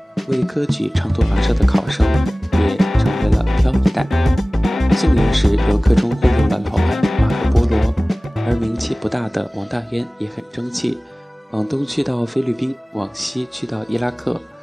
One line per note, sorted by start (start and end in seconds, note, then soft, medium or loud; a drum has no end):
0.17 snare medium
0.31 snare medium
0.42 high tom medium
0.69 mid tom medium
0.95 floor tom loud
1.10 floor tom medium
1.21 1.57 A1 loud
1.21 muted overdriven electric guitar stroke soft
1.21 kick loud
1.21 crash medium
1.21 muted conga soft
1.36 1.46 C4 medium
1.36 1.46 G4 medium
1.36 1.48 B4 loud
1.36 snare soft
1.36 closed hi-hat soft
1.47 muted overdriven electric guitar stroke soft
1.47 closed hi-hat medium
1.47 muted conga soft
1.62 1.73 C2 medium
1.62 muted overdriven electric guitar stroke soft
1.62 kick medium
1.62 closed hi-hat soft
1.62 high conga medium
1.74 muted overdriven electric guitar stroke soft
1.74 snare loud
1.74 muted conga soft
1.87 muted overdriven electric guitar stroke soft
1.87 closed hi-hat soft
1.87 low conga medium
2.00 2.23 D2 medium
2.00 2.22 C4 medium
2.00 2.16 G4 medium
2.00 2.15 C5 loud
2.00 kick medium
2.00 snare soft
2.00 closed hi-hat medium
2.14 muted overdriven electric guitar stroke soft
2.14 closed hi-hat medium
2.14 low conga medium
2.26 muted overdriven electric guitar stroke soft
2.26 closed hi-hat medium
2.26 high conga medium
2.42 2.47 E2 soft
2.42 snare soft
2.42 closed hi-hat soft
2.52 2.66 E2 medium
2.52 2.70 C4 medium
2.52 2.69 G4 medium
2.52 2.67 B4 medium
2.52 closed hi-hat medium
2.52 high conga medium
2.68 muted overdriven electric guitar stroke medium
2.68 closed hi-hat medium
2.79 3.00 C4 medium
2.79 2.95 G4 medium
2.79 2.93 B4 medium
2.79 snare loud
2.79 high conga medium
2.94 3.05 A2 loud
2.94 muted overdriven electric guitar stroke soft
2.94 kick medium
2.94 closed hi-hat soft
3.06 3.23 C4 medium
3.06 3.21 G4 medium
3.06 3.19 B4 medium
3.06 snare soft
3.06 open hi-hat medium
3.06 muted conga soft
3.06 high conga medium
3.06 low conga medium
3.21 3.31 G#1 medium
3.21 muted overdriven electric guitar stroke medium
3.21 closed hi-hat medium
3.32 3.68 A1 loud
3.32 muted overdriven electric guitar stroke soft
3.32 kick loud
3.32 closed hi-hat loud
3.32 muted conga soft
3.47 3.57 C4 medium
3.47 3.58 G4 medium
3.47 3.58 B4 medium
3.47 snare soft
3.47 closed hi-hat soft
3.58 muted overdriven electric guitar stroke soft
3.58 kick loud
3.58 closed hi-hat medium
3.58 muted conga soft
3.74 3.84 C2 medium
3.74 muted overdriven electric guitar stroke soft
3.74 closed hi-hat soft
3.74 high conga medium
3.85 muted overdriven electric guitar stroke soft
3.85 snare loud
3.85 muted conga soft
3.99 muted overdriven electric guitar stroke soft
3.99 closed hi-hat soft
3.99 low conga medium
4.11 4.35 E2 medium
4.11 4.32 C4 medium
4.11 4.27 G4 medium
4.11 4.26 C5 medium
4.11 closed hi-hat medium
4.11 muted conga soft
4.26 muted overdriven electric guitar stroke soft
4.26 kick medium
4.26 closed hi-hat medium
4.26 low conga medium
4.37 4.45 A1 soft
4.37 muted overdriven electric guitar stroke soft
4.37 closed hi-hat medium
4.37 high conga medium
4.53 4.64 A1 medium
4.53 muted overdriven electric guitar stroke soft
4.53 snare soft
4.53 closed hi-hat soft
4.63 4.85 C4 medium
4.63 4.78 G4 loud
4.63 4.76 B4 loud
4.63 closed hi-hat medium
4.63 muted conga soft
4.63 high conga medium
4.78 4.90 C2 medium
4.78 muted overdriven electric guitar stroke soft
4.78 closed hi-hat medium
4.90 5.12 C4 medium
4.90 5.05 G4 medium
4.90 5.03 B4 medium
4.90 snare loud
4.90 high conga medium
5.04 5.17 D2 medium
5.04 muted overdriven electric guitar stroke soft
5.04 kick medium
5.17 5.31 G1 medium
5.17 5.34 C4 medium
5.17 5.33 G4 medium
5.17 5.31 B4 medium
5.17 snare soft
5.17 open hi-hat medium
5.17 muted conga soft
5.17 high conga medium
5.17 low conga medium
5.32 5.43 G#1 medium
5.32 muted overdriven electric guitar stroke soft
5.32 closed hi-hat medium
5.44 5.81 A1 loud
5.44 muted overdriven electric guitar stroke soft
5.44 kick loud
5.44 closed hi-hat medium
5.44 muted conga soft
5.58 5.69 C4 medium
5.58 5.70 G4 medium
5.58 5.70 B4 medium
5.58 snare soft
5.58 closed hi-hat soft
5.70 muted overdriven electric guitar stroke soft
5.70 closed hi-hat medium
5.70 muted conga soft
5.85 5.96 C2 medium
5.85 muted overdriven electric guitar stroke soft
5.85 kick loud
5.85 closed hi-hat soft
5.85 high conga medium
5.97 muted overdriven electric guitar stroke soft
5.97 snare loud
5.97 muted conga soft
6.11 muted overdriven electric guitar stroke soft
6.11 closed hi-hat soft
6.11 low conga medium
6.22 6.47 D2 loud
6.22 6.44 C4 medium
6.22 6.38 G4 loud
6.22 6.38 C5 medium
6.22 kick medium
6.22 snare soft
6.22 open hi-hat soft
6.38 muted overdriven electric guitar stroke soft
6.38 closed hi-hat medium
6.38 low conga medium
6.50 muted overdriven electric guitar stroke soft
6.50 closed hi-hat medium
6.50 muted conga soft
6.50 high conga medium
6.65 6.70 E2 medium
6.65 muted overdriven electric guitar stroke soft
6.65 snare soft
6.76 6.90 E2 medium
6.76 6.98 C4 loud
6.76 6.93 G4 loud
6.76 6.91 B4 loud
6.76 closed hi-hat medium
6.76 muted conga soft
6.76 high conga medium
6.91 muted overdriven electric guitar stroke soft
6.91 snare soft
6.91 closed hi-hat medium
7.03 7.24 C4 medium
7.03 7.17 G4 medium
7.03 7.16 B4 medium
7.03 snare loud
7.03 high conga medium
7.17 7.29 A2 loud
7.17 muted overdriven electric guitar stroke medium
7.17 kick medium
7.30 7.47 C4 medium
7.30 7.45 G4 medium
7.30 7.44 B4 medium
7.30 snare soft
7.30 open hi-hat medium
7.30 muted conga soft
7.30 high conga medium
7.30 low conga medium
7.44 7.54 C#2 medium
7.44 muted overdriven electric guitar stroke soft
7.44 closed hi-hat soft
7.56 7.92 D2 loud
7.56 muted overdriven electric guitar stroke soft
7.56 kick loud
7.56 closed hi-hat medium
7.56 muted conga soft
7.71 7.82 E4 medium
7.71 7.83 F#4 medium
7.71 7.84 C5 medium
7.71 snare soft
7.71 closed hi-hat soft
7.82 muted overdriven electric guitar stroke soft
7.82 kick medium
7.82 closed hi-hat medium
7.82 muted conga soft
7.97 8.07 E2 medium
7.97 muted overdriven electric guitar stroke soft
7.97 closed hi-hat soft
7.97 high conga medium
8.10 muted overdriven electric guitar stroke soft
8.10 snare loud
8.24 muted overdriven electric guitar stroke medium
8.24 closed hi-hat soft
8.24 low conga medium
8.36 8.59 A2 medium
8.36 8.57 E4 medium
8.36 8.50 F#4 medium
8.36 8.50 D5 medium
8.36 snare soft
8.36 closed hi-hat medium
8.36 muted conga soft
8.51 muted overdriven electric guitar stroke soft
8.51 kick loud
8.51 closed hi-hat medium
8.51 low conga medium
8.62 8.68 D2 soft
8.62 muted overdriven electric guitar stroke soft
8.62 snare medium
8.62 muted conga soft
8.62 high conga medium
8.77 8.87 D2 medium
8.77 muted overdriven electric guitar stroke soft
8.89 9.10 E4 medium
8.89 9.04 F#4 medium
8.89 9.02 C5 medium
8.89 high tom medium
8.89 high conga medium
9.03 9.14 E2 medium
9.03 muted overdriven electric guitar stroke soft
9.15 9.37 E4 medium
9.15 9.30 F#4 medium
9.15 9.29 C5 medium
9.15 mid tom medium
9.15 high conga medium
9.30 9.40 F#2 medium
9.30 muted overdriven electric guitar stroke medium
9.30 mid tom medium
9.41 9.55 C2 medium
9.41 9.59 E4 medium
9.41 9.57 F#4 medium
9.41 9.55 C5 medium
9.41 floor tom medium
9.41 muted conga soft
9.41 high conga medium
9.41 low conga medium
9.56 9.67 C#2 medium
9.56 muted overdriven electric guitar stroke soft
9.56 floor tom medium